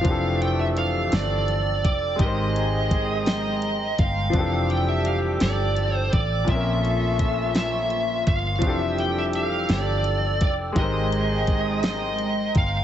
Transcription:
Already playing: F5
0.01 C3 E3 F3 A3 C4 D4 A4 G5 D6 E6, kick, closed hi-hat
0.05 F1 E3 G4
0.11 A4
0.42 G5, closed hi-hat
0.60 E5
0.77 F5, closed hi-hat
1.12 G1 D5, snare, closed hi-hat
1.48 closed hi-hat
1.85 F1 D5, kick, closed hi-hat
2.16 G#1 D#3 G#3 C4 D#4 G#4 A#5 C6, kick
2.20 G4 A#4 D#5, closed hi-hat
2.26 C5
2.56 closed hi-hat
2.91 kick, closed hi-hat
3.26 D#5, snare, closed hi-hat
3.62 closed hi-hat
3.98 G1 F5, kick, closed hi-hat
4.30 F1 E3 F3 G3 C4 D4 G4 A4 D6 E6, kick, closed hi-hat
4.34 E3 D4 G4
4.40 A4
4.70 G5, closed hi-hat
4.89 E5
5.05 F5, closed hi-hat
5.40 G1 D5, snare, closed hi-hat
5.77 closed hi-hat
5.96 C5
6.13 A1 D5, kick, closed hi-hat
6.44 A#1 A#2 F3 A3 A#3 C#4 F4 A4 C6 C#6, kick, closed hi-hat
6.49 C4 C#4 E5
6.54 A#4
6.85 closed hi-hat
7.19 kick, closed hi-hat
7.55 E5, snare, closed hi-hat
7.90 closed hi-hat
8.27 G1 F5, kick, closed hi-hat
8.59 F1 E3 F3 G3 C4 D4 G4 G5 D6 E6, kick, closed hi-hat
8.63 E3 D4 G4 A4
8.69 A4
8.79 E5
8.98 G5, closed hi-hat
9.19 E5
9.33 F5, closed hi-hat
9.69 G1 D5, snare, closed hi-hat
10.04 closed hi-hat
10.41 F1 D5, kick, closed hi-hat
10.73 G#1 D#3 G#3 C4 D#4 G#4 A#5 C6, kick, closed hi-hat
10.78 G4 A#4 D#5
10.83 C5
11.12 closed hi-hat
11.47 kick, closed hi-hat
11.83 D#5, snare, closed hi-hat
12.18 closed hi-hat
12.55 G1 F5, kick, closed hi-hat

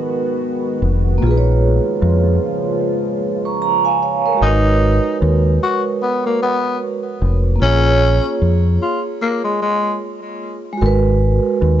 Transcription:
Already playing: D#3 G#3 B3 F#4 A#4 B4
0.82 F1
1.18 C#3 F3 G#3 A#3 F4
1.22 A#1 F4
1.27 G#4
1.31 B4
1.38 C#5
2.02 F2
3.45 A#5 C#6
3.62 A#5
3.85 F5 G#5
4.02 C#5 F5
4.26 A#4 C#5
4.33 G#3
4.37 F#4
4.42 G#1 D#4 A#4
4.46 B4
5.22 D#2
5.63 F#4
6.02 B3
6.26 A#3
6.42 B3
7.22 F1
7.55 A#3
7.60 A#1 C#4 F4
7.64 G#4
7.68 C#5
8.42 F2
8.82 F4
9.22 A#3
9.44 G#3
9.62 G#3
10.73 G#3
10.77 F#4 A#4
10.82 G#1 B4
11.62 D#2

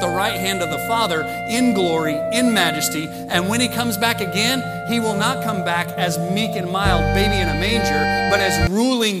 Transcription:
Already playing: A#1 A#2 F3 C4 A#4 D5 G5
0.29 F5
0.70 F3 C4 A#4 C5
1.17 F5
1.59 F3 C4 A#4 D5
2.04 E5
2.45 F3 C4 A#4 F5
3.33 A1 A2 E3 F3 A4 D5 F5
4.19 E3 F3 A4 C5
4.64 G5
5.07 E3 F3 A4 D5 F5
5.31 F5
5.53 E5
5.96 E3 F3 A4 D5
6.18 F5
6.41 E5
6.84 G1 G2 G3 F4 A#4 D5 G5
7.72 G3 F4 A#4 D5 G5
8.16 G3 F4 A#4 F5
8.59 G1 G3 F4 A#4 D5 F5

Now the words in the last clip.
the right hand of the Father in glory, in majesty. And when he comes back again, he will not come back as meek and mild baby in a manger, but as ruling